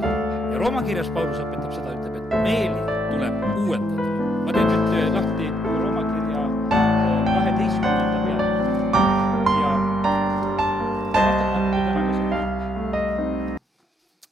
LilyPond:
<<
  \new Staff \with { instrumentName = "Grand piano" } { \time 2/4 \key a \phrygian \tempo 4 = 54 <a' d'' f''>4 <f' a' d''>4 | <a' c'' e''>8 d''8 c''8 b'8 | <e' a' c''>4 <c' e' a'>4 | \key g \minor <d'' fis'' a''>8 g''8 <c'' d'' fis''>8 d''8 |
<g'' bes'' d'''>8 c'''8 <d'' g'' bes''>8 a''8 | <c'' ees'' a''>8 g''8 f''8 ees''8 | }
  \new Staff \with { instrumentName = "Grand piano" } { \time 2/4 \key a \phrygian \tuplet 3/2 { d,8 a8 d8~ d8 d8 a8 } | \tuplet 3/2 { <a,, a,>8 a8 <a c'>8 gis,8 e8 <b d'>8 } | \tuplet 3/2 { <a,, a,>8 c'8 a8 e8 a8 c'8 } | \key g \minor \tuplet 3/2 { <a,, a,>8 c'8 fis8 d'8 fis8 c'8 } |
\tuplet 3/2 { <g,, g,>8 bes8 g8 d'8 g8 bes8 } | \tuplet 3/2 { c,8 g8 <c' ees'>8 c,8 a8 <c' ees'>8 } | }
>>